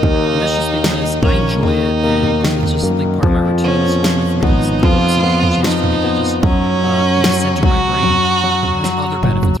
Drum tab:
SD |----o-------o---|----o-------o---|----o-------o---|
T2 |----------------|----------------|--------------o-|
FT |o-----o-o--o-o--|o-----o-o--o-o--|o-----o-o--o---o|
BD |o-----o---------|o-----o-o-------|o-----o---------|